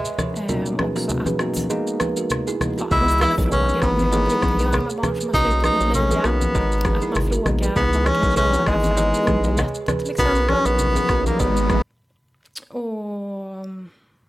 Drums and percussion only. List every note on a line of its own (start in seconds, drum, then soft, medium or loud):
0.05 shaker medium
0.18 cross-stick medium
0.18 high conga medium
0.18 low conga medium
0.18 shaker medium
0.36 shaker medium
0.49 low conga medium
0.49 shaker medium
0.66 shaker medium
0.79 cross-stick medium
0.79 high conga medium
0.96 shaker medium
1.09 low conga medium
1.09 shaker medium
1.26 high conga medium
1.26 shaker medium
1.39 cross-stick medium
1.39 shaker soft
1.56 high conga medium
1.56 shaker soft
1.70 shaker medium
1.87 shaker soft
2.00 cross-stick medium
2.00 high conga medium
2.00 shaker medium
2.17 shaker medium
2.30 cross-stick medium
2.30 low conga medium
2.30 shaker medium
2.47 shaker medium
2.61 cross-stick medium
2.61 high conga medium
2.61 low conga medium
2.61 shaker medium
2.78 shaker medium
2.91 kick medium
2.91 low conga medium
2.91 shaker medium
3.08 shaker medium
3.21 cross-stick medium
3.21 high conga medium
3.21 shaker medium
3.38 kick medium
3.38 shaker medium
3.52 low conga medium
3.52 shaker medium
3.68 high conga medium
3.68 shaker medium
3.82 kick medium
3.82 cross-stick medium
3.82 shaker soft
3.99 high conga medium
3.99 shaker soft
4.12 shaker medium
4.29 shaker soft
4.42 kick medium
4.42 cross-stick medium
4.42 high conga medium
4.42 shaker medium
4.59 shaker medium
4.72 cross-stick loud
4.72 low conga medium
4.72 shaker medium
4.90 shaker medium
5.03 cross-stick medium
5.03 high conga medium
5.03 low conga medium
5.03 shaker medium
5.21 shaker medium
5.34 kick medium
5.34 low conga medium
5.34 shaker medium
5.51 shaker medium
5.64 cross-stick loud
5.64 high conga medium
5.64 shaker medium
5.81 shaker medium
5.94 low conga medium
5.94 shaker medium
6.11 high conga medium
6.11 shaker medium
6.24 cross-stick medium
6.24 shaker soft
6.41 high conga medium
6.41 shaker soft
6.55 kick medium
6.55 shaker medium
6.72 shaker medium
6.85 kick medium
6.85 cross-stick medium
6.85 high conga medium
6.85 shaker medium
7.01 shaker medium
7.15 cross-stick loud
7.15 low conga medium
7.15 shaker medium
7.32 shaker medium
7.46 cross-stick medium
7.46 high conga medium
7.46 low conga medium
7.46 shaker medium
7.63 shaker medium
7.76 kick loud
7.76 low conga medium
7.76 shaker medium
7.93 shaker medium
8.06 cross-stick loud
8.06 high conga medium
8.06 shaker medium
8.23 kick medium
8.23 shaker medium
8.36 low conga medium
8.36 shaker medium
8.53 high conga medium
8.53 shaker medium
8.66 kick medium
8.66 cross-stick medium
8.66 shaker soft
8.84 high conga medium
8.84 shaker soft
8.97 shaker medium
9.14 shaker soft
9.27 kick medium
9.27 cross-stick medium
9.27 high conga medium
9.27 shaker medium
9.44 shaker medium
9.57 cross-stick medium
9.57 low conga medium
9.57 shaker medium
9.75 shaker medium
9.88 cross-stick medium
9.88 high conga medium
9.88 low conga medium
9.88 shaker medium
10.05 shaker medium
10.18 kick loud
10.18 low conga medium
10.18 shaker medium
10.35 shaker medium
10.49 cross-stick medium
10.49 high conga medium
10.65 shaker medium
10.79 low conga medium
10.79 shaker medium
10.95 high conga medium
10.95 shaker medium
11.09 kick medium
11.09 cross-stick medium
11.09 shaker soft
11.26 high conga medium
11.26 shaker soft
11.40 kick medium
11.40 shaker medium
11.57 shaker soft
11.70 kick medium
11.70 cross-stick medium
11.70 high conga medium
11.70 shaker medium